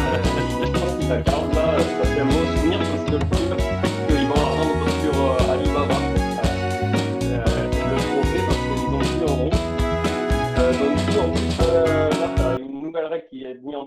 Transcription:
Already playing: reed electric piano B3 D#4 F#4 A#5, clean electric guitar C#4, saxophone section D#4 F#4 B4, string section A#4 A#5
0.11 fingered electric bass F#2
0.23 fingered electric bass B1, reed electric piano B3 D#4 F#4 D#5, clean electric guitar C#4, string section B4 B5, kick, snare, closed hi-hat
0.38 snare
0.50 closed hi-hat
0.62 fingered electric bass C#2
0.74 reed electric piano B3 D#4 F#4 D#5, clean electric guitar D#4 F#4 B4, snare, closed hi-hat
0.88 closed hi-hat
1.00 fingered electric bass D#2, clean electric guitar C#4, closed hi-hat
1.26 fingered electric bass E2, saxophone section B3 E4 G#4, reed electric piano B3 E4 G#4 E5, clean electric guitar E4, kick, snare, closed hi-hat
1.51 clean electric guitar C#4, string section E4 E5, kick, closed hi-hat
1.65 fingered electric bass E2
1.77 reed electric piano B3 E4 G#4 E5, clean electric guitar D#4 E4 G#4 B4, string section F#4 F#5, snare, closed hi-hat
2.02 fingered electric bass G#2, clean electric guitar C#4, string section G#4 G#5, kick, closed hi-hat
2.17 fingered electric bass B2
2.28 fingered electric bass E2, reed electric piano B3 E4 G#4 E5, clean electric guitar C#4, string section E4 E5, kick, snare, closed hi-hat
2.56 kick, closed hi-hat
2.68 fingered electric bass F#2
2.80 reed electric piano B3 E4 G#4 E5, clean electric guitar D#4 E4 G#4 B4, snare
3.06 fingered electric bass E2, clean electric guitar C#4, mid tom
3.21 floor tom
3.31 fingered electric bass F#2, reed electric piano A#3 C#4 F#4 C#5, saxophone section C#4 F#4 A#4, kick, snare, closed hi-hat
3.58 clean electric guitar C#4, string section E4 E5, kick, closed hi-hat
3.71 fingered electric bass F#2
3.83 reed electric piano A#3 C#4 F#4 C#5, clean electric guitar C#4 D#4 F#4 A#4, string section F#4 F#5, snare, closed hi-hat
4.09 fingered electric bass A#2, clean electric guitar C#4, string section G#4 G#5, kick, closed hi-hat
4.34 fingered electric bass D#2, reed electric piano A#3 C#4 F#4 E5, clean electric guitar C#4, string section A#4 A#5, kick, snare, closed hi-hat
4.50 snare
4.62 closed hi-hat
4.74 fingered electric bass E2
4.86 reed electric piano A#3 C#4 F#4 C#5, clean electric guitar C#4 D#4 F#4 A#4, snare, closed hi-hat
5.00 closed hi-hat
5.12 fingered electric bass E2, clean electric guitar C#4, closed hi-hat
5.39 fingered electric bass F#2, reed electric piano A3 C#4 F#4 C#5, clean electric guitar F#4, kick, snare, closed hi-hat
5.46 reed electric piano A#3
5.65 clean electric guitar C#4, string section E4 E5, kick, closed hi-hat
5.77 fingered electric bass F#2
5.90 fingered electric bass C#2, reed electric piano A#3 C#4 F#4 C#5, clean electric guitar C#4 D#4 F#4 A#4, string section F#4 F#5, snare, closed hi-hat
6.16 fingered electric bass F#3, clean electric guitar C#4, string section G#4 G#5, kick, closed hi-hat
6.31 closed hi-hat
6.42 fingered electric bass F#2, reed electric piano A#3 C#4 F#4 C#5, clean electric guitar C#4, string section F#4 F#5, kick, snare, closed hi-hat
6.70 closed hi-hat
6.81 fingered electric bass G#2
6.93 reed electric piano A#3 C#4 F#4 C#5, clean electric guitar C#4 D#4 F#4 A#4, snare, closed hi-hat
7.20 fingered electric bass A#1, clean electric guitar C#4, closed hi-hat
7.45 fingered electric bass B1, reed electric piano B3 D#4 F#4 C#5, saxophone section D#4 F#4 B4, kick, snare, closed hi-hat
7.52 reed electric piano D#5
7.72 clean electric guitar C#4, string section E4 E5, kick, closed hi-hat
7.84 fingered electric bass B1
7.96 reed electric piano B3 D#4 F#4 G#4, clean electric guitar D#4 F#4 B4, string section F#4 F#5, snare, closed hi-hat
8.22 fingered electric bass D#2, clean electric guitar C#4, string section A#4 A#5, kick, closed hi-hat
8.36 fingered electric bass F#2, closed hi-hat
8.47 fingered electric bass B1, reed electric piano B3 D#4 F#4 D#5, clean electric guitar C#4, string section B4 B5, kick, snare, closed hi-hat
8.77 closed hi-hat
8.87 fingered electric bass C#2
9.00 reed electric piano B3 D#4 F#4 D#5, clean electric guitar D#4 F#4 B4, snare, closed hi-hat
9.26 fingered electric bass D#2, clean electric guitar C#4, closed hi-hat
9.51 fingered electric bass E2, reed electric piano B3 E4 G#4 E5, saxophone section B3 E4 G#4, clean electric guitar E4, kick, snare, closed hi-hat
9.78 clean electric guitar E4, string section E4 E5, kick, closed hi-hat
9.91 fingered electric bass E2
10.04 reed electric piano B3 E4 G#4 E5, clean electric guitar D#4 E4 G#4 B4, string section F#4 F#5, snare, closed hi-hat
10.30 fingered electric bass G#2, clean electric guitar C#4, string section G#4 G#5, kick, closed hi-hat
10.42 fingered electric bass B2, closed hi-hat
10.55 fingered electric bass E2, clean electric guitar B3, reed electric piano B3 E4 G#4 E5, string section E4 E5, kick, snare
10.71 snare
10.81 muted fingered electric bass stroke
10.94 fingered electric bass F#2, snare
11.07 reed electric piano B3 E4 G#4 E5, clean electric guitar C#4 E4 G#4 B4, snare
11.20 fingered electric bass E2
11.33 fingered electric bass E2, clean electric guitar B3, snare
11.49 snare
11.58 fingered electric bass F#1, reed electric piano C#4 F#4 A#4 E5, kick, snare, closed hi-hat
11.85 fingered electric bass F#1, saxophone section C#4 E4 G#4, clean electric guitar D#4, closed hi-hat
12.09 saxophone section A#3 C#4 F#4, reed electric piano C#4 F#4 A#4 E5, clean electric guitar C#4 E4 A#4, snare, closed hi-hat
12.25 muted fingered electric bass stroke
12.36 fingered electric bass A#1, saxophone section A#3 C#4 E4, kick, closed hi-hat

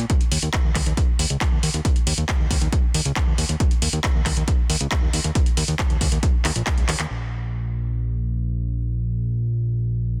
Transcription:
0.10 kick, closed hi-hat
0.21 closed hi-hat
0.32 analog synth bass D#2, open hi-hat
0.42 analog synth bass D#2, closed hi-hat
0.53 kick, clap, closed hi-hat
0.64 analog synth bass D#2
0.75 analog synth bass D#2, kick, clap, open hi-hat
0.86 analog synth bass D#2, closed hi-hat
0.97 kick, closed hi-hat
1.19 analog synth bass D#2, open hi-hat
1.30 analog synth bass C#2, closed hi-hat
1.41 kick, clap, closed hi-hat
1.52 analog synth bass D#2
1.63 analog synth bass D#2, open hi-hat
1.74 analog synth bass D#2, closed hi-hat
1.85 kick, closed hi-hat
1.96 closed hi-hat
2.07 analog synth bass D#2, open hi-hat
2.18 analog synth bass D#2, closed hi-hat
2.29 kick, clap, closed hi-hat
2.40 analog synth bass D#2
2.51 analog synth bass D#2, kick, open hi-hat
2.62 analog synth bass D#2, closed hi-hat
2.72 kick, closed hi-hat
2.94 analog synth bass D#2, open hi-hat
3.05 analog synth bass C#2, closed hi-hat
3.16 kick, clap, closed hi-hat
3.27 analog synth bass D#2
3.38 analog synth bass D#2, open hi-hat
3.49 analog synth bass D#2, closed hi-hat
3.60 kick, closed hi-hat
3.71 closed hi-hat
3.82 analog synth bass D#2, open hi-hat
3.93 analog synth bass D#2, closed hi-hat
4.04 kick, clap, closed hi-hat
4.15 analog synth bass D#2
4.26 analog synth bass D#2, kick, clap, open hi-hat
4.37 analog synth bass D#2, closed hi-hat
4.48 kick, closed hi-hat
4.70 analog synth bass D#2, open hi-hat
4.81 analog synth bass C#2, closed hi-hat
4.91 kick, clap, closed hi-hat
5.03 analog synth bass D#2
5.13 analog synth bass D#2, open hi-hat
5.24 analog synth bass D#2, closed hi-hat
5.35 kick, closed hi-hat
5.46 closed hi-hat
5.57 analog synth bass D#2, open hi-hat
5.68 analog synth bass D#2, closed hi-hat
5.79 kick, clap, closed hi-hat
5.90 analog synth bass D#2, closed hi-hat
6.01 analog synth bass D#2, kick, open hi-hat
6.12 analog synth bass D#2, closed hi-hat
6.23 kick, closed hi-hat
6.45 analog synth bass D#2, clap, open hi-hat
6.56 analog synth bass A#1, closed hi-hat
6.67 kick, clap, closed hi-hat
6.78 analog synth bass C#2, closed hi-hat
6.89 analog synth bass D#2, clap, open hi-hat
7.00 analog synth bass D#2, clap, closed hi-hat
7.10 analog synth bass A#1

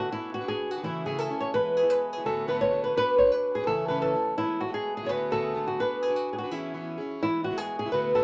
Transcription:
Already playing: steel-string acoustic guitar D3 A3 B3 F#4, hammered dulcimer C#4 E4 A4 B4
0.00 nylon-string guitar F#4, hammered dulcimer F#4
0.11 steel-string acoustic guitar B3 D4 F#4 B4, hammered dulcimer E4, nylon-string guitar E4
0.34 nylon-string guitar F#4, hammered dulcimer F#4
0.41 steel-string acoustic guitar D4 F#4 B4
0.48 nylon-string guitar G#4, hammered dulcimer G#4
0.71 nylon-string guitar F#4, hammered dulcimer F#4
0.76 steel-string acoustic guitar D4 F#4 B4
0.83 steel-string acoustic guitar C#3 E3 A3 C#4 E4, nylon-string guitar E4, hammered dulcimer E4
1.05 steel-string acoustic guitar C#3 E3 A3 C#4 E4, hammered dulcimer G#4, nylon-string guitar G#4
1.19 nylon-string guitar A4, hammered dulcimer A4
1.29 steel-string acoustic guitar A3 C#4 E4
1.40 nylon-string guitar C#5, hammered dulcimer C#5
1.53 steel-string acoustic guitar E3 G#3 B3 E4, hammered dulcimer B4, nylon-string guitar B4
1.77 nylon-string guitar G#4, hammered dulcimer G#4
1.83 steel-string acoustic guitar G#3 B3 E4
1.90 nylon-string guitar B4, hammered dulcimer B4
2.12 hammered dulcimer G#4, nylon-string guitar G#4
2.18 steel-string acoustic guitar G#3 B3 E4
2.25 steel-string acoustic guitar D2 A2 D3 A3 B3 F#4, hammered dulcimer A4, nylon-string guitar A4
2.47 steel-string acoustic guitar D2 A2 D3 A3 B3 F#4, hammered dulcimer B4, nylon-string guitar B4
2.61 hammered dulcimer C#5, nylon-string guitar C#5
2.71 steel-string acoustic guitar D3 A3 B3 F#4
2.83 hammered dulcimer B4, nylon-string guitar B4
2.95 steel-string acoustic guitar B3 D4 F#4 B4, hammered dulcimer B4, nylon-string guitar B4
3.18 nylon-string guitar C#5, hammered dulcimer C#5
3.24 steel-string acoustic guitar D4 F#4 B4
3.32 nylon-string guitar B4, hammered dulcimer B4
3.54 hammered dulcimer G#4, nylon-string guitar G#4
3.60 steel-string acoustic guitar D4 F#4 B4, nylon-string guitar B4
3.67 steel-string acoustic guitar C#3 E3 A3 C#4 E4, nylon-string guitar A4, hammered dulcimer A4
3.88 steel-string acoustic guitar C#3 E3 A3 C#4 E4, nylon-string guitar B4, hammered dulcimer B4
4.02 nylon-string guitar A4, hammered dulcimer A4
4.13 steel-string acoustic guitar A3 C#4 E4
4.38 steel-string acoustic guitar E3 G#3 B3 E4, nylon-string guitar E4, hammered dulcimer E4
4.60 nylon-string guitar F#4, hammered dulcimer F#4
4.67 steel-string acoustic guitar G#3 B3 E4
4.73 hammered dulcimer G#4, nylon-string guitar G#4
4.95 hammered dulcimer G#4, nylon-string guitar G#4
5.03 steel-string acoustic guitar G#3 B3 E4, nylon-string guitar C#5
5.08 steel-string acoustic guitar D2 A2 D3 A3 B3 F#4, hammered dulcimer B4, nylon-string guitar B4
5.30 steel-string acoustic guitar D2 A2 D3 A3 B3 F#4, hammered dulcimer A4, nylon-string guitar A4
5.43 hammered dulcimer G#4
5.54 steel-string acoustic guitar D3 A3 B3 F#4
5.66 hammered dulcimer F#4, nylon-string guitar F#4
5.79 steel-string acoustic guitar B3 D4 F#4 B4, hammered dulcimer B4, nylon-string guitar B4
6.01 hammered dulcimer G#4, nylon-string guitar G#4
6.08 steel-string acoustic guitar D4 F#4 B4
6.14 hammered dulcimer F#4, nylon-string guitar F#4
6.33 nylon-string guitar G#4
6.37 hammered dulcimer F#4, nylon-string guitar F#4
6.44 steel-string acoustic guitar D4 F#4 B4, hammered dulcimer F#4
6.50 steel-string acoustic guitar E3 B3 C#4 E4 G#4, hammered dulcimer E4, nylon-string guitar E4
6.74 steel-string acoustic guitar E3 B3 C#4 E4 G#4
6.98 steel-string acoustic guitar C#4 E4 G#4
7.21 steel-string acoustic guitar E3 G#3 B3 E4, hammered dulcimer E4, nylon-string guitar E4
7.43 hammered dulcimer F#4, nylon-string guitar F#4
7.51 steel-string acoustic guitar G#3 B3 E4
7.57 hammered dulcimer G#4, nylon-string guitar G#4
7.79 hammered dulcimer G#4, nylon-string guitar G#4
7.86 steel-string acoustic guitar G#3 B3 E4
7.92 steel-string acoustic guitar D2 A2 D3 A3 B3 F#4, nylon-string guitar B4, hammered dulcimer B4
8.14 steel-string acoustic guitar D2 A2 D3 A3 B3 F#4, hammered dulcimer A4, nylon-string guitar A4

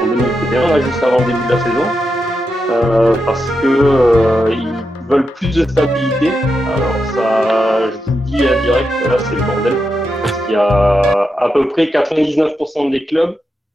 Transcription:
Already playing: oud F#3, accordion F#4
0.14 accordion A#4
0.19 upright bass F1, oud G#3, accordion G#4, darbuka dum
0.52 darbuka tek
0.68 oud G#3
0.79 accordion C5
0.83 oud A#3, accordion A#4
1.18 upright bass F1, oud F3, accordion F4, darbuka dum
1.26 oud F3
1.35 oud F3
1.41 oud F3
1.49 upright bass F1, oud F3, darbuka dum
1.56 oud F3
1.65 oud F3
1.70 oud F3
1.78 oud F3
1.85 oud F3, darbuka tek
1.93 oud F3
2.01 oud F3
2.06 oud F3
2.14 oud F3
2.22 oud F3
2.27 oud F3
2.47 oud F#3, accordion F#4
2.79 upright bass F1, accordion G#4, darbuka dum
2.89 accordion F#4
2.99 accordion F4
3.06 oud A#3, accordion F#4
3.14 oud G#3, accordion G#4, darbuka tek
3.47 oud A#3, accordion A#4
3.81 upright bass F1, accordion F#4, darbuka dum
4.13 upright bass F2, oud F3, accordion F4, darbuka dum
4.44 accordion F#4, darbuka tek
4.52 accordion F4
4.62 accordion D#4, darbuka ka
4.71 accordion F4
4.78 darbuka tek
4.95 darbuka ka
5.11 darbuka tek
5.28 darbuka ka
5.44 upright bass C2, darbuka dum
5.77 oud C#4, accordion C#5, darbuka tek
5.86 accordion E5
5.93 accordion C#5
6.11 oud C4, accordion C5
6.19 accordion C#5
6.25 oud C4, accordion C5
6.43 upright bass C2, accordion A#4, darbuka dum
6.76 upright bass C2, oud G#3, accordion G#4, darbuka dum
6.93 darbuka ka
7.09 accordion G4, darbuka tek
7.43 oud F3, accordion F4
8.07 upright bass C2, darbuka dum
8.34 accordion E5
8.39 oud C#4, accordion C#5, darbuka tek
8.73 oud C4, accordion C5
8.80 accordion C#5
8.88 accordion C5
9.04 upright bass C2, oud A#3, accordion A#4, darbuka dum
9.14 accordion G#4
9.19 oud A#3, accordion A#4
9.33 accordion A#4
9.38 upright bass E2, oud G#3, accordion G#4, darbuka dum
9.55 darbuka ka
9.71 oud G3, accordion G4, darbuka tek
9.89 accordion G4
10.04 oud F3, accordion F4
10.70 upright bass C2, darbuka dum
11.03 oud C#4, accordion C#5

